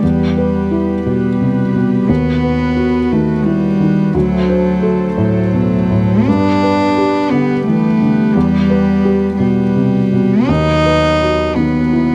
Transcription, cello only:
0, 0, Header, 1, 2, 480
1, 0, Start_track
1, 0, Key_signature, 1, "minor"
1, 0, Tempo, 688863
1, 12, Time_signature, 6, 3, 24, 8
1, 3372, Tempo, 710900
1, 4812, Tempo, 689655
1, 6252, Tempo, 727273
1, 8299, End_track
2, 0, Start_track
2, 0, Title_t, "Cello"
2, 0, Program_c, 0, 42
2, 16, Note_on_c, 0, 55, 54
2, 741, Note_off_c, 0, 55, 0
2, 752, Note_on_c, 0, 55, 56
2, 1456, Note_on_c, 0, 59, 65
2, 1466, Note_off_c, 0, 55, 0
2, 2175, Note_on_c, 0, 57, 57
2, 2185, Note_off_c, 0, 59, 0
2, 2395, Note_on_c, 0, 55, 67
2, 2406, Note_off_c, 0, 57, 0
2, 2877, Note_on_c, 0, 54, 73
2, 2888, Note_off_c, 0, 55, 0
2, 3590, Note_off_c, 0, 54, 0
2, 3594, Note_on_c, 0, 54, 65
2, 4329, Note_on_c, 0, 62, 84
2, 4339, Note_off_c, 0, 54, 0
2, 5044, Note_on_c, 0, 59, 69
2, 5055, Note_off_c, 0, 62, 0
2, 5287, Note_off_c, 0, 59, 0
2, 5296, Note_on_c, 0, 57, 70
2, 5769, Note_on_c, 0, 55, 80
2, 5780, Note_off_c, 0, 57, 0
2, 6465, Note_off_c, 0, 55, 0
2, 6469, Note_on_c, 0, 55, 67
2, 7197, Note_on_c, 0, 63, 85
2, 7207, Note_off_c, 0, 55, 0
2, 7909, Note_on_c, 0, 59, 60
2, 7919, Note_off_c, 0, 63, 0
2, 8299, Note_off_c, 0, 59, 0
2, 8299, End_track
0, 0, End_of_file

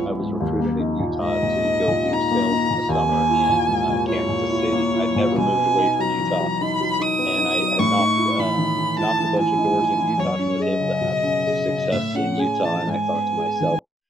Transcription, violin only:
0, 0, Header, 1, 2, 480
1, 0, Start_track
1, 0, Tempo, 813008
1, 244, Time_signature, 3, 2, 24, 8
1, 723, Tempo, 887574
1, 1203, Tempo, 793651
1, 2643, Tempo, 881057
1, 3123, Tempo, 821918
1, 3603, Tempo, 803213
1, 6483, Tempo, 892857
1, 6963, Tempo, 970874
1, 7893, End_track
2, 0, Start_track
2, 0, Title_t, "Violin"
2, 0, Program_c, 0, 40
2, 727, Note_on_c, 0, 75, 77
2, 1211, Note_on_c, 0, 82, 78
2, 1220, Note_off_c, 0, 75, 0
2, 1686, Note_off_c, 0, 82, 0
2, 1692, Note_on_c, 0, 80, 81
2, 2385, Note_off_c, 0, 80, 0
2, 2398, Note_on_c, 0, 73, 76
2, 3111, Note_off_c, 0, 73, 0
2, 3127, Note_on_c, 0, 80, 88
2, 3490, Note_on_c, 0, 82, 68
2, 3498, Note_off_c, 0, 80, 0
2, 3852, Note_on_c, 0, 83, 71
2, 3861, Note_off_c, 0, 82, 0
2, 4094, Note_on_c, 0, 87, 82
2, 4103, Note_off_c, 0, 83, 0
2, 4559, Note_on_c, 0, 85, 80
2, 4568, Note_off_c, 0, 87, 0
2, 4917, Note_on_c, 0, 83, 75
2, 4926, Note_off_c, 0, 85, 0
2, 5270, Note_off_c, 0, 83, 0
2, 5274, Note_on_c, 0, 81, 72
2, 5507, Note_off_c, 0, 81, 0
2, 5512, Note_on_c, 0, 80, 70
2, 5995, Note_on_c, 0, 73, 64
2, 6004, Note_off_c, 0, 80, 0
2, 6241, Note_on_c, 0, 75, 75
2, 6250, Note_off_c, 0, 73, 0
2, 6967, Note_on_c, 0, 76, 63
2, 6974, Note_off_c, 0, 75, 0
2, 7087, Note_on_c, 0, 78, 56
2, 7094, Note_off_c, 0, 76, 0
2, 7201, Note_on_c, 0, 80, 58
2, 7209, Note_off_c, 0, 78, 0
2, 7329, Note_on_c, 0, 81, 57
2, 7336, Note_off_c, 0, 80, 0
2, 7447, Note_on_c, 0, 80, 59
2, 7454, Note_off_c, 0, 81, 0
2, 7893, Note_off_c, 0, 80, 0
2, 7893, End_track
0, 0, End_of_file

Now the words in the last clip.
I was recruited in Utah to go do sales in the summer in uh, Kansas City. I'd never moved away from Utah, and I had knocked um, knocked a bunch of doors in Utah and was able to have some success in Utah. And I thought to myself,